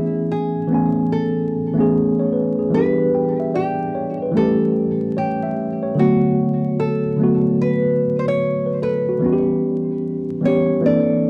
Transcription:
Already playing: tine electric piano E3 A3 B3 C#4 G#4, nylon-string guitar E4
0.31 nylon-string guitar G#4
0.67 tine electric piano E3 A3 B3
0.73 tine electric piano C#4 G#5
1.12 nylon-string guitar A4
1.73 tine electric piano E3 A3 B3
1.79 tine electric piano C#4 G#4
2.19 tine electric piano C#5
2.33 tine electric piano B4
2.59 tine electric piano G#4
2.70 tine electric piano E3 G3 B3
2.74 tine electric piano D4 G4, nylon-string guitar B4
3.15 tine electric piano G5
3.40 tine electric piano E5
3.54 nylon-string guitar G4, tine electric piano D5
3.95 tine electric piano C#5
4.22 tine electric piano B4
4.31 tine electric piano E3 G3 A3
4.37 tine electric piano C#4 G4, nylon-string guitar A4
5.17 nylon-string guitar G4, tine electric piano C#5
5.43 tine electric piano E5
5.83 tine electric piano C#5
5.95 tine electric piano D3 F#3 A3
5.99 tine electric piano B3 F#4, nylon-string guitar F#4
6.80 nylon-string guitar A4
7.16 tine electric piano D3 F#3 A3
7.22 tine electric piano B3 F#4
7.61 nylon-string guitar B4
8.19 nylon-string guitar C5
8.28 nylon-string guitar C#5
8.66 tine electric piano B4
8.82 tine electric piano A4, nylon-string guitar B4
9.09 tine electric piano F#4
9.19 tine electric piano E3 G3 B3
9.24 tine electric piano C#4 F#4
9.32 tine electric piano G4
10.41 tine electric piano E3 G3 B3
10.45 tine electric piano C#4 G4, nylon-string guitar C#5
10.81 tine electric piano E3 A#3 C4
10.86 tine electric piano D4 A4, nylon-string guitar D5

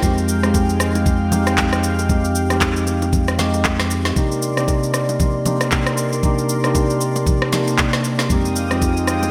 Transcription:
0.02 sub bass F2, tine electric piano G#3 C4 D#4 G4, analog synth pad G#3 F5 G5, kick, low conga, shaker
0.18 shaker
0.28 shaker
0.43 tine electric piano G#3 C4 D#4 G4, cross-stick, shaker
0.54 kick, high bongo, shaker
0.69 shaker
0.80 cross-stick, shaker
0.95 low bongo, shaker
1.06 kick, low conga, shaker
1.31 tine electric piano G#3 C4 D#4 G4, low bongo, low conga, shaker
1.47 cross-stick, high bongo, shaker
1.58 kick, clap, high bongo, shaker
1.73 cross-stick, shaker
1.84 shaker
1.99 high bongo, shaker
2.09 tine electric piano G#3 C4 D#4 G4, kick, low conga, shaker
2.25 shaker
2.35 shaker
2.50 tine electric piano G#3 C4 D#4 G4, cross-stick, low bongo, shaker
2.61 kick, clap, high bongo, shaker
2.76 shaker
2.87 low bongo, shaker
3.02 low bongo, shaker
3.13 kick, low conga, shaker
3.28 cross-stick, shaker
3.38 tine electric piano G#3 C4 D#4 G4, snare, low bongo, low conga, shaker
3.54 high bongo, shaker
3.65 kick, clap, high bongo, shaker
3.80 cross-stick, snare, shaker
3.90 shaker
4.05 cross-stick, snare, high bongo, shaker
4.16 tine electric piano C3 A#3 D4 D#4 G4, analog synth pad A#4 D5 C6, kick, low conga, shaker
4.32 shaker
4.42 shaker
4.57 tine electric piano C3 A#3 D4 D#4 G4, cross-stick, shaker
4.68 kick, high bongo, shaker
4.83 shaker
4.94 cross-stick, shaker
5.09 low bongo, shaker
5.20 kick, low conga, shaker
5.45 tine electric piano C3 A#3 D4 D#4 G4, low bongo, low conga, shaker
5.61 cross-stick, high bongo, shaker
5.72 kick, clap, high bongo, shaker
5.87 cross-stick, shaker
5.97 shaker
6.13 high bongo, shaker
6.23 tine electric piano C3 A#3 D4 D#4 G4, kick, low conga, shaker
6.38 shaker
6.49 shaker
6.64 tine electric piano C3 A#3 D4 D#4 G4, cross-stick, shaker
6.75 kick, high bongo, shaker
6.90 shaker
7.01 shaker
7.16 low bongo, shaker
7.27 kick, low conga, shaker
7.42 cross-stick
7.52 tine electric piano C3 A#3 D4 D#4 G4, snare, low bongo, low conga, shaker
7.68 high bongo, shaker
7.78 kick, clap, high bongo, shaker
7.93 cross-stick, snare, shaker
8.04 shaker
8.19 cross-stick, snare, high bongo, shaker
8.30 tine electric piano F2 G#3 C4 D#4 G4, analog synth pad G#3 F5 G5 D#6, kick, low conga, shaker
8.45 shaker
8.56 shaker
8.71 tine electric piano F2 G#3 C4 D#4 F4, cross-stick, shaker
8.79 tine electric piano G4, kick, high bongo, shaker
8.97 shaker
9.07 cross-stick, shaker
9.23 low bongo, shaker

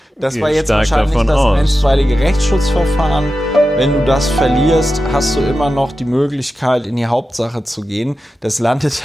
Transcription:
0.19 sub bass G1, analog synth pad G3
0.32 analog synth pad D4
1.26 analog synth pad A4
1.73 analog synth pad B4
3.54 sub bass G1, analog synth pad D3, felt piano D5
3.80 analog synth pad A3 E4
4.01 analog synth pad F#4
4.38 felt piano F#5

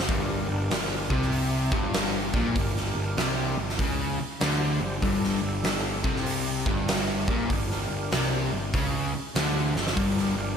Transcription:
0.09 picked electric bass G1, distorted electric guitar G2, tonewheel organ D4 G4 A#4, kick, open hi-hat
0.49 picked electric bass G1, distorted electric guitar G2
0.70 picked electric bass G1, distorted electric guitar G2, snare, open hi-hat
1.10 picked electric bass C2, distorted electric guitar C3, kick
1.22 snare
1.32 open hi-hat
1.72 picked electric bass G1, distorted electric guitar G2, kick
1.94 snare, open hi-hat
2.33 picked electric bass A#1, distorted electric guitar A#2, tonewheel organ D4 G4 A#4, kick
2.55 picked electric bass G1, distorted electric guitar G2, tonewheel organ D4 G4 A#4, kick, open hi-hat
2.76 snare
2.95 picked electric bass G1, distorted electric guitar G2
3.17 picked electric bass C2, distorted electric guitar C3, snare, open hi-hat
3.57 picked electric bass G1, distorted electric guitar G2
3.69 snare
3.79 picked electric bass C#2, distorted electric guitar C#3, kick, open hi-hat
4.19 muted distorted electric guitar stroke, muted picked electric bass stroke
4.41 picked electric bass D2, distorted electric guitar D3, snare, open hi-hat
4.80 picked electric bass G1, distorted electric guitar G2, tonewheel organ D4 G4 C5
5.01 picked electric bass G1, distorted electric guitar G2, tonewheel organ D4 G4 A4, kick, open hi-hat
5.24 snare
5.42 picked electric bass G1, distorted electric guitar G2
5.64 picked electric bass G1, distorted electric guitar G2, snare, open hi-hat
6.03 picked electric bass C2, distorted electric guitar C3, kick
6.16 snare
6.26 open hi-hat
6.66 picked electric bass G1, distorted electric guitar G2, kick
6.88 snare, open hi-hat
7.28 picked electric bass A#1, distorted electric guitar A#2, tonewheel organ D4 G4 A#4, kick
7.50 picked electric bass G1, distorted electric guitar G2, tonewheel organ D4 G4 A#4, kick, open hi-hat
7.71 snare
7.90 picked electric bass G1, distorted electric guitar G2
8.11 picked electric bass C2, distorted electric guitar C3, snare, open hi-hat
8.52 picked electric bass G1, distorted electric guitar G2
8.74 picked electric bass C#2, distorted electric guitar C#3, kick, open hi-hat
9.13 muted distorted electric guitar stroke, muted picked electric bass stroke
9.35 picked electric bass D2, distorted electric guitar D3, snare, open hi-hat
9.74 picked electric bass G1, distorted electric guitar G2, tonewheel organ D4 G4 A4, snare
9.87 snare
9.96 picked electric bass G1, distorted electric guitar G2, tonewheel organ D4 G4 A#4, kick, open hi-hat
10.18 snare
10.37 picked electric bass G1, distorted electric guitar G2

